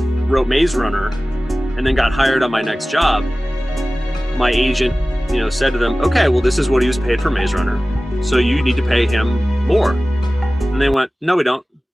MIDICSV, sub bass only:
0, 0, Header, 1, 2, 480
1, 0, Start_track
1, 0, Key_signature, 5, "minor"
1, 0, Tempo, 759494
1, 224, Time_signature, 4, 2, 24, 8
1, 6914, End_track
2, 0, Start_track
2, 0, Title_t, "Sub bass"
2, 0, Program_c, 0, 38
2, 0, Note_on_c, 0, 37, 98
2, 204, Note_off_c, 0, 37, 0
2, 226, Note_on_c, 0, 27, 98
2, 923, Note_off_c, 0, 27, 0
2, 944, Note_on_c, 0, 27, 86
2, 1402, Note_off_c, 0, 27, 0
2, 1905, Note_on_c, 0, 27, 88
2, 2843, Note_off_c, 0, 27, 0
2, 2865, Note_on_c, 0, 27, 86
2, 3323, Note_off_c, 0, 27, 0
2, 3343, Note_on_c, 0, 27, 91
2, 3821, Note_off_c, 0, 27, 0
2, 3824, Note_on_c, 0, 39, 89
2, 4037, Note_off_c, 0, 39, 0
2, 4061, Note_on_c, 0, 32, 98
2, 4761, Note_off_c, 0, 32, 0
2, 4783, Note_on_c, 0, 32, 87
2, 5264, Note_on_c, 0, 37, 84
2, 5273, Note_off_c, 0, 32, 0
2, 6682, Note_off_c, 0, 37, 0
2, 6705, Note_on_c, 0, 32, 83
2, 6914, Note_off_c, 0, 32, 0
2, 6914, End_track
0, 0, End_of_file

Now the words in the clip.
wrote Maze Runner and then got hired on my next job, my agent, you know, said to them, "Okay, well this is what he was paid for Maze Runner. So you need to pay him more." And they went, "No, we don't."